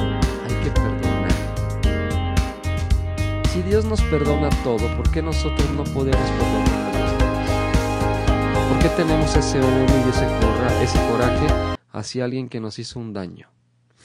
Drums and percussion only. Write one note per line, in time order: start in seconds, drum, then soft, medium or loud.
0.22 kick loud
0.22 snare loud
0.22 clap medium
0.22 closed hi-hat medium
0.22 tambourine medium
0.49 closed hi-hat medium
0.49 tambourine soft
0.63 snare soft
0.63 floor tom medium
0.76 kick loud
0.76 closed hi-hat medium
0.76 tambourine soft
1.03 closed hi-hat medium
1.03 floor tom medium
1.03 tambourine medium
1.30 kick loud
1.30 snare loud
1.30 clap medium
1.30 closed hi-hat loud
1.30 tambourine medium
1.56 closed hi-hat medium
1.56 floor tom medium
1.56 tambourine soft
1.70 closed hi-hat medium
1.83 kick loud
1.83 closed hi-hat medium
1.83 tambourine soft
2.10 closed hi-hat medium
2.10 floor tom medium
2.37 kick loud
2.37 snare loud
2.37 clap medium
2.37 closed hi-hat medium
2.37 tambourine medium
2.64 closed hi-hat medium
2.64 tambourine medium
2.77 snare soft
2.77 closed hi-hat soft
2.77 floor tom medium
2.90 kick loud
2.90 closed hi-hat medium
2.90 tambourine soft
3.18 closed hi-hat medium
3.18 floor tom medium
3.18 tambourine medium
3.44 kick loud
3.44 snare loud
3.44 clap medium
3.44 closed hi-hat medium
3.44 tambourine medium
3.71 closed hi-hat medium
3.71 floor tom medium
3.71 tambourine soft
3.84 closed hi-hat soft
3.98 kick medium
3.98 closed hi-hat medium
3.98 tambourine soft
4.25 closed hi-hat medium
4.25 floor tom medium
4.25 tambourine soft
4.51 kick loud
4.51 snare loud
4.51 clap medium
4.51 closed hi-hat medium
4.51 tambourine medium
4.78 closed hi-hat medium
4.78 tambourine medium
4.92 floor tom medium
5.05 kick loud
5.05 closed hi-hat medium
5.05 tambourine soft
5.32 closed hi-hat medium
5.32 floor tom medium
5.32 tambourine medium
5.59 kick loud
5.59 snare loud
5.59 clap medium
5.59 closed hi-hat medium
5.59 tambourine medium
5.85 closed hi-hat medium
5.85 floor tom medium
5.85 tambourine soft
5.99 closed hi-hat soft
6.13 kick loud
6.13 crash loud
6.13 tambourine medium
6.40 floor tom medium
6.40 hi-hat pedal medium
6.40 open hi-hat medium
6.40 tambourine soft
6.66 kick loud
6.66 snare loud
6.66 clap medium
6.66 hi-hat pedal medium
6.66 open hi-hat medium
6.66 tambourine medium
6.93 hi-hat pedal medium
6.93 open hi-hat medium
6.93 tambourine medium
7.06 snare soft
7.06 floor tom medium
7.06 open hi-hat soft
7.20 kick loud
7.20 hi-hat pedal medium
7.20 open hi-hat medium
7.20 tambourine soft
7.33 hi-hat pedal medium
7.47 floor tom medium
7.47 hi-hat pedal medium
7.47 open hi-hat medium
7.47 tambourine medium
7.74 kick loud
7.74 snare loud
7.74 clap medium
7.74 hi-hat pedal medium
7.74 open hi-hat loud
7.74 tambourine medium
8.00 floor tom medium
8.00 hi-hat pedal medium
8.00 open hi-hat medium
8.00 tambourine medium
8.14 open hi-hat medium
8.28 kick loud
8.28 hi-hat pedal medium
8.28 open hi-hat medium
8.28 tambourine medium
8.41 hi-hat pedal medium
8.55 floor tom medium
8.55 hi-hat pedal medium
8.55 open hi-hat medium
8.81 kick loud
8.81 snare loud
8.81 clap medium
8.81 hi-hat pedal medium
8.81 open hi-hat medium
8.81 tambourine medium
9.07 hi-hat pedal medium
9.07 open hi-hat medium
9.07 tambourine medium
9.21 snare soft
9.21 floor tom medium
9.21 open hi-hat medium
9.35 kick loud
9.35 hi-hat pedal medium
9.35 open hi-hat medium
9.48 hi-hat pedal medium
9.62 hi-hat pedal medium
9.62 open hi-hat medium
9.62 tambourine medium
9.88 kick loud
9.88 snare loud
9.88 clap medium
9.88 hi-hat pedal medium
9.88 open hi-hat loud
9.88 tambourine medium
10.15 floor tom medium
10.15 hi-hat pedal medium
10.15 open hi-hat medium
10.15 tambourine soft
10.28 open hi-hat medium
10.42 kick loud
10.42 hi-hat pedal medium
10.42 open hi-hat medium
10.42 tambourine medium
10.55 hi-hat pedal medium
10.68 floor tom medium
10.68 hi-hat pedal medium
10.68 open hi-hat medium
10.95 kick loud
10.95 snare loud
10.95 clap loud
10.95 hi-hat pedal medium
10.95 open hi-hat medium
10.95 tambourine medium
11.21 hi-hat pedal medium
11.21 open hi-hat loud
11.21 tambourine medium
11.36 snare soft
11.36 floor tom medium
11.49 kick loud
11.49 hi-hat pedal medium
11.49 open hi-hat medium
11.49 tambourine soft